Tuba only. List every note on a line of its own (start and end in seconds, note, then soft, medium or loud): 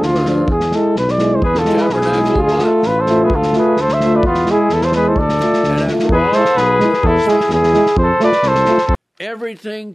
0.01 0.49 D2 medium
0.48 0.74 E2 medium
0.95 1.43 B1 medium
1.42 1.68 E2 medium
1.90 2.37 B1 medium
2.36 2.62 D2 medium
2.84 3.33 A1 medium
3.31 3.57 D2 medium
3.78 4.26 D2 medium
4.25 4.50 E2 medium
4.70 5.18 E2 medium
5.16 5.43 D2 medium
5.63 5.89 D2 loud
6.10 6.23 E2 loud
6.56 6.82 B1 medium
7.03 7.16 E2 loud
7.49 7.75 E2 loud
7.96 8.09 F2 loud
8.43 8.68 C2 medium
8.88 8.95 F2 loud